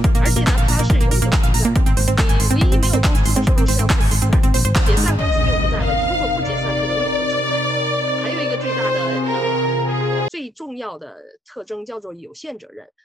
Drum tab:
HH |xxoxxxoxxxoxxxox|xxoxxxoxxxoxxxox|xxoxxooxxxoxxxox|xx-xxx-xxx-xxx-x|
CP |----x-------x---|----x-------x---|----x-------x---|----------------|
BD |o---o---o---o---|o---o---o---o---|o---o---o---o---|----------------|

HH |xx-xxx-xxx-xxx-x|xx-xxx-xxx-xxx-x|
CP |----------------|----------------|
BD |----------------|----------------|